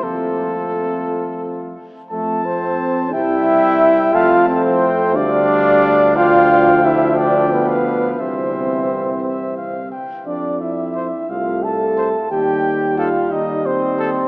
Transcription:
X:1
M:6/8
L:1/16
Q:3/8=59
K:F
V:1 name="Trumpet"
A8- A2 z2 | a6 g6 | a3 g3 f6 | g6 g3 f3 |
e6 e2 f2 g2 | z4 c z4 z c z | z4 A z4 z A z |]
V:2 name="Flugelhorn"
F8- F2 z2 | A2 c4 e6 | f2 c4 d6 | f4 e2 d2 =B4 |
c8- c2 z2 | d2 e4 f2 a4 | g4 f2 _e2 c4 |]
V:3 name="Trombone"
C8- C z3 | A,2 C4 E6 | F2 C4 D6 | F4 E2 D2 =B,4 |
C8- C2 z2 | D2 E4 F2 A4 | G4 F2 _E2 C4 |]
V:4 name="French horn" clef=bass
A,8- A,2 z2 | z6 G,6 | A,6 G,6 | F,12 |
E,8- E, z3 | z6 A,6 | G,12 |]
V:5 name="Tuba" clef=bass
F,,8- F,,2 z2 | F,,6 C,,6 | F,,6 D,,6- | D,,12 |
C,,8- C,,2 z2 | F,,6 C,,6 | _E,,6 E,,6 |]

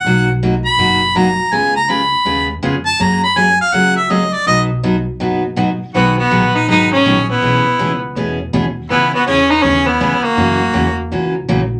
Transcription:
X:1
M:4/4
L:1/16
Q:"Swing" 1/4=163
K:B
V:1 name="Harmonica"
f2 z4 b6 a4 | g2 a2 b6 z4 =a2 | a2 b2 g2 ^e2 f2 =e2 d2 =d2 | d2 z12 z2 |
F2 F4 B2 B2 G4 E2- | E6 z8 z2 | E2 F2 G2 B2 G2 E4 F2- | F6 z8 z2 |]
V:2 name="Fiddle"
z16 | z16 | z16 | z16 |
B,2 B,4 D2 D2 C4 B,2- | B,6 z8 z2 | B,2 B,2 C2 D2 C2 B,4 A,2- | A,6 z8 z2 |]
V:3 name="Steel-string acoustic guitar"
[B,,F,A,DF]2 z2 [B,,F,A,DF] z3 [B,,F,A,DF]2 z2 [B,,F,A,DF] z3 | [C,G,B,^EG]2 z2 [C,G,B,EG] z3 [C,G,B,EG]2 z2 [C,G,B,EG] z3 | [F,A,CG]2 z2 [F,A,CG] z3 [F,A,CG]2 z2 [F,A,CG] z3 | [B,,F,B,DF]2 z2 [B,,F,B,DF] z3 [B,,F,B,DF]2 z2 [B,,F,B,DF] z3 |
[B,,D,F,B,DG]2 z2 [B,,D,F,B,DG] z3 [B,,D,F,B,DG]2 z2 [B,,D,F,B,DG] z3 | [B,,E,B,CG]2 z2 [B,,E,B,CG] z3 [B,,E,B,CG]2 z2 [B,,E,B,CG] z3 | [C,E,B,CG]2 z2 [C,E,B,CG] z3 [C,E,B,CG]2 z2 [C,E,B,CG] z3 | [C,E,A,CF]2 z2 [C,E,A,CF] z3 [C,E,A,CF]2 z2 [C,E,A,CF] z3 |]
V:4 name="Upright bass" clef=bass
B,,,8 F,,,8 | C,,8 D,,4 ^E,,4 | F,,8 C,,8 | B,,,8 F,,,8 |
B,,,4 A,,,4 G,,,4 A,,,4 | B,,,2 z2 C,,4 E,,4 D,,4 | C,,4 E,,4 D,,4 C,,4 | F,,4 E,,4 C,,4 A,,,4 |]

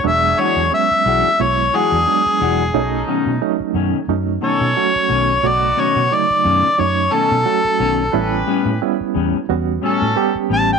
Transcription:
X:1
M:4/4
L:1/16
Q:"Swing 16ths" 1/4=89
K:Bdor
V:1 name="Harmonica"
e2 c2 e4 c2 G6- | G2 z8 c6 | d2 c2 d4 c2 A6- | A2 z12 a =g |]
V:2 name="Horn section"
[DFG]4 z6 [DFG]3 z3 | [A,C^D]4 z6 [CDA]3 z3 | [B,^DF]4 z6 [CDA]3 z3 | [C=GB]4 z6 [CA]3 z3 |]
V:3 name="Reed electric piano"
[F,G,B,D]4 [F,G,B,C]4 [F,G,B,E]4 [F,G,B,D]4 | [F,A,C^D]4 [F,A,CD]4 [F,A,CD]4 [F,A,CF]4 | [C,F,A,F]4 [C,F,A,^D]4 [F,A,CD]4 [F,A,CF]4 | [=G,B,CE]4 [G,B,CE]4 [G,B,CF]4 [G,B,C=G]4 |]
V:4 name="Clean electric guitar" clef=bass
z2 [E,G,DF]2 z2 [E,G,DF]2 z2 [E,G,DF]2 z2 [E,G,DF]2 | z2 [B,,^D,A,C]2 z2 [B,,D,A,C]2 z2 [B,,D,A,C]2 z2 [B,,D,A,C]2 | z2 [B,,^D,A,C]2 z2 [B,,D,A,C]2 z2 [B,,D,A,C]2 z2 [B,,D,A,C]2 | z2 [A,,=G,B,C]2 z2 [A,,G,B,C]2 z2 [A,,G,B,C]2 z2 [A,,G,B,C]2 |]
V:5 name="Fingered electric bass" clef=bass
E,,,2 z E,, z2 B,,, z B,,,2 z E,, z2 E,,,2 | B,,,2 z B,, z2 F,, z F,,2 z B,, z2 B,,,2 | B,,,2 z B,, z2 F,, z F,,2 z B,, z2 B,,,2 | A,,,2 z A,, z2 E,, z E,,2 z A,, z2 A,,,2 |]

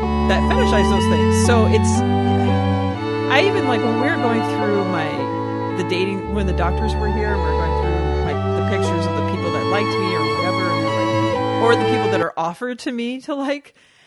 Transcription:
X:1
M:3/4
L:1/8
Q:1/4=58
K:D
V:1 name="Violin"
b3 a g2 | f4 z2 | a3 f e2 | c'3 b g2 |]
V:2 name="Violin"
F G A F G B | A2 A c B A | z2 B A G B | A2 c2 B A |]
V:3 name="Viola"
A,4 B, C | D4 C2 | A F A F G E | C E C E C E |]
V:4 name="Cello" clef=bass
D,,2 F,,2 G,,2 | A,,4 A,,2 | D,,2 D,,2 G,,2 | A,,2 A,,2 A,,2 |]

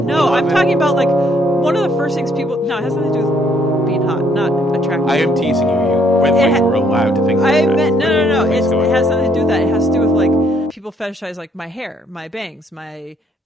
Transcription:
X:1
M:6/8
L:1/8
Q:3/8=45
K:Db
V:1 name="French horn"
A d2 c B2 | A2 G A3 | e d z c B2 | =A c2 E3 |]
V:2 name="French horn"
F4- F z | E3 F D C | B,3 =G,3 | =A,2 z C3 |]
V:3 name="French horn" clef=bass
F,4- F, z | E,3 F,3 | B,3 C3 | =A,4- A, z |]
V:4 name="French horn" clef=bass
D,4- D, z | C,3 D,3 | G,,3 =G,,3 | F,,4- F,, z |]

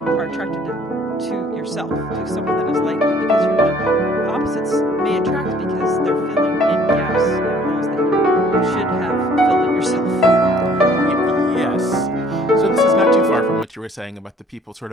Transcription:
X:1
M:3/4
L:1/16
Q:1/4=107
K:D
V:1 name="Upright piano"
B4 A4 z4 | z4 F2 A2 d2 e2 | d2 B6 A2 F2 | z4 F2 A2 d2 e2 |
d2 B6 A G F2 | A6 f6 | e4 d8 | z4 A2 c3/2 c/2 B4 |]
V:2 name="Upright piano"
(3[C,,E,]2 C,2 E,2 (3A,2 B,2 E2 (3B,2 A,2 E,2 | (3D,,2 A,,2 F,2 (3A,2 D2 A,2 (3D2 A,2 F,2 | (3D,,2 A,,2 F,2 (3A,2 D2 A,2 (3D2 A,2 F,2 | (3D,,2 A,,2 F,2 (3A,2 D2 A,2 (3D2 A,2 F,2 |
(3D,,2 A,,2 F,2 (3A,2 D2 A,2 (3D2 A,2 F,2 | (3B,,,2 F,,2 F,2 (3B,2 D2 F2 (3D2 B,2 F,2 | (3B,,,2 F,,2 F,2 (3B,2 D2 F2 (3D2 B,2 F,2 | (3C,,2 C,2 E,2 (3A,2 B,2 E2 (3B,2 A,2 E,2 |]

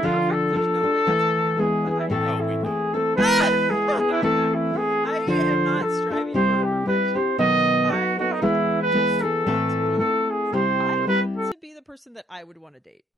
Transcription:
X:1
M:2/4
L:1/16
Q:"Swing" 1/4=114
K:Am
V:1 name="Trumpet"
F2 A2 A4- | A4 ^G2 G E | A2 E2 ^G2 A2 | B4 ^G2 G E |
A2 E2 ^G2 A2 | c4 A2 A z | c2 G2 B2 c2 | ^d4 ^F2 F ^D |
E3 B3 A2- | A4 A2 ^G2 | [K:C] c4 B2 A2 |]
V:2 name="Nylon-string guitar"
[D,F,DFA]4 [F,DFA]2 [DFA]2 | [E,A,EAB]4 [^G,B,E^G]2 [B,EG]2 | [A,,E,A,CEA]4 [A,CEA]2 [A,CEA]2 | [E,^G,B,E^G]4 [G,B,EG]2 [B,EG]2 |
[E,A,CEA]4 [A,CEA]4 | [D,F,DFA]4 [F,DFA]2 [DFA]2 | [C,G,CEG]4 [G,CEG]2 [CEG]2 | [B,,^D,^F,B,^DA]4 [F,B,DA]2 [F,B,DA]2 |
[E,^G,B,E^G]4 [G,B,EG]2 [B,EG]2 | [A,,E,A,CEA]4 [A,CEA]4 | [K:C] [C,G,CEG]4 [G,CEG]4 |]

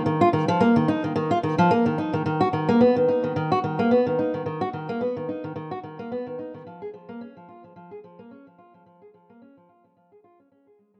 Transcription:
X:1
M:4/4
L:1/16
Q:"Swing 16ths" 1/4=109
K:Blyd
V:1 name="Steel-string acoustic guitar" clef=bass
D, E D, E, A, D, D D, D, E D, E, A, D, D D, | D, F D, A, B, D, D D, D, F D, A, B, D, D D, | D, F D, A, B, D, D D, D, F D, A, B, D, D D, | E, G E, A, C E, E E, E, G E, A, C E, E E, |
E, G E, A, C E, E E, E, G E C C G G, G, |]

